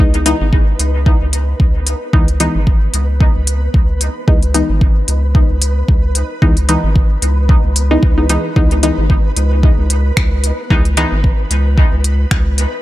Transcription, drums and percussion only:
0.14 closed hi-hat
0.26 closed hi-hat
0.53 kick
0.79 closed hi-hat
1.06 kick
1.33 closed hi-hat
1.60 kick
1.87 closed hi-hat
2.13 kick
2.28 closed hi-hat
2.40 closed hi-hat
2.67 kick
2.94 closed hi-hat
3.21 kick
3.47 closed hi-hat
3.74 kick
4.01 closed hi-hat
4.28 kick
4.43 closed hi-hat
4.54 closed hi-hat
4.81 kick
5.08 closed hi-hat
5.35 kick
5.62 closed hi-hat
5.88 kick
6.15 closed hi-hat
6.42 kick
6.57 closed hi-hat
6.69 closed hi-hat
6.96 kick
7.22 closed hi-hat
7.49 kick
7.76 closed hi-hat
8.03 kick
8.29 closed hi-hat
8.56 kick
8.71 closed hi-hat
8.83 closed hi-hat
9.10 kick
9.37 closed hi-hat
9.63 kick
9.90 closed hi-hat
10.17 finger snap, kick
10.44 closed hi-hat
10.70 kick
10.85 closed hi-hat
10.97 closed hi-hat
11.24 kick
11.51 closed hi-hat
11.78 kick
12.04 closed hi-hat
12.31 finger snap, kick
12.58 closed hi-hat

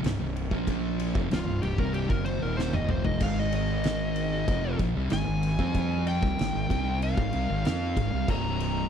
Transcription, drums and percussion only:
0.04 snare, ride
0.36 ride
0.51 kick
0.67 kick, ride
0.99 ride
1.15 kick
1.31 snare, ride
1.63 ride
1.78 kick
1.94 ride
2.10 kick
2.26 ride
2.59 snare
2.73 high tom
2.89 mid tom
3.04 floor tom
3.20 kick, crash, ride
3.52 ride
3.84 snare, ride
4.16 ride
4.48 kick, ride
4.79 kick, ride
5.10 snare, ride
5.43 ride
5.59 kick
5.74 kick, ride
6.07 ride
6.23 kick
6.39 snare, ride
6.70 kick, ride
7.02 ride
7.17 kick
7.33 ride
7.65 snare, ride
7.97 kick, ride
8.28 kick, crash
8.60 ride

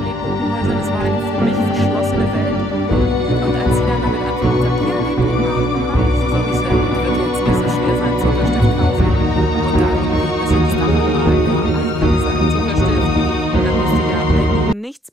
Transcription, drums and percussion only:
2.91 taiko
3.67 taiko
4.42 taiko
5.19 taiko
5.95 taiko
6.71 taiko
7.47 taiko
8.23 taiko mid
8.42 taiko high
8.61 taiko low-mid
8.81 taiko low
9.00 taiko
9.75 taiko
10.50 taiko
11.26 taiko
12.02 taiko
12.78 taiko
13.54 taiko
14.30 taiko

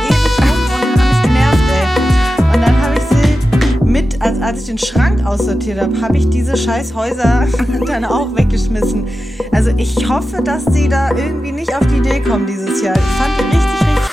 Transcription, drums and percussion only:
0.09 shaker
0.25 cross-stick, shaker
0.38 kick, shaker
0.55 shaker
0.67 open hi-hat
0.82 cross-stick, shaker
0.96 kick, shaker
1.12 mid tom, shaker
1.24 cross-stick, shaker
1.40 mid tom, shaker
1.52 kick, shaker
1.69 shaker
1.81 shaker
1.96 cross-stick, shaker
2.10 kick, shaker
2.25 shaker
2.37 shaker
2.54 cross-stick, shaker
2.67 kick, shaker
2.84 shaker
2.96 cross-stick, shaker
3.11 mid tom, shaker
3.24 kick, snare, shaker
3.41 mid tom, shaker
3.53 shaker
3.62 snare
3.68 shaker
4.25 cross-stick
4.83 cross-stick
5.40 cross-stick
5.81 cross-stick
6.53 cross-stick
7.11 cross-stick
7.54 cross-stick
7.82 cross-stick
8.10 cross-stick
8.38 shaker
8.55 shaker
8.67 shaker
8.82 cross-stick, shaker
8.96 shaker
9.11 shaker
9.23 shaker
9.40 cross-stick, shaker
9.52 shaker
9.70 shaker
9.97 cross-stick, shaker
10.11 shaker
10.27 shaker
10.38 cross-stick, shaker
10.54 shaker
10.67 shaker
10.83 shaker
10.96 shaker
11.11 cross-stick, shaker
11.24 shaker
11.39 shaker
11.52 shaker
11.68 cross-stick, shaker
11.81 shaker
11.98 shaker
12.10 cross-stick, shaker
12.25 shaker
12.95 kick, crash, shaker
13.12 shaker
13.24 shaker
13.39 cross-stick, shaker
13.52 kick, shaker
13.67 shaker
13.80 shaker
13.97 cross-stick, shaker

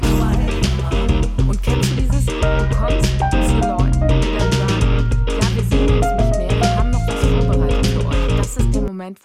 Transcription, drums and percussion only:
0.03 kick, closed hi-hat
0.20 snare
0.32 kick, closed hi-hat
0.51 closed hi-hat
0.63 snare, closed hi-hat
0.79 closed hi-hat
0.92 kick, snare, open hi-hat
1.09 kick, closed hi-hat
1.23 closed hi-hat
1.39 kick, snare, closed hi-hat
1.53 closed hi-hat
1.70 closed hi-hat
1.83 snare, closed hi-hat
1.99 kick, closed hi-hat
2.12 open hi-hat
2.30 closed hi-hat
2.42 kick, closed hi-hat
2.59 snare, closed hi-hat
2.72 kick, closed hi-hat
2.90 kick, closed hi-hat
3.03 snare, closed hi-hat
3.19 closed hi-hat
3.31 kick, closed hi-hat
3.49 closed hi-hat
3.63 closed hi-hat
3.79 kick, snare, closed hi-hat
3.93 closed hi-hat
4.08 kick, closed hi-hat
4.22 snare, closed hi-hat
4.39 snare, closed hi-hat
4.52 snare, open hi-hat
4.68 snare, closed hi-hat
4.81 kick, closed hi-hat
4.99 snare
5.12 kick, closed hi-hat
5.30 closed hi-hat
5.41 snare, closed hi-hat
5.59 closed hi-hat
5.71 kick, snare, open hi-hat
5.88 kick, closed hi-hat
6.03 closed hi-hat
6.19 kick, snare, closed hi-hat
6.34 closed hi-hat
6.50 closed hi-hat
6.63 snare, closed hi-hat
6.79 kick, closed hi-hat
6.93 open hi-hat
7.11 closed hi-hat
7.23 kick, closed hi-hat
7.41 snare
7.52 kick, closed hi-hat
7.70 kick, closed hi-hat
7.83 snare, closed hi-hat
8.01 closed hi-hat
8.12 kick, open hi-hat
8.29 closed hi-hat
8.43 closed hi-hat
8.59 kick, snare, closed hi-hat
8.74 closed hi-hat

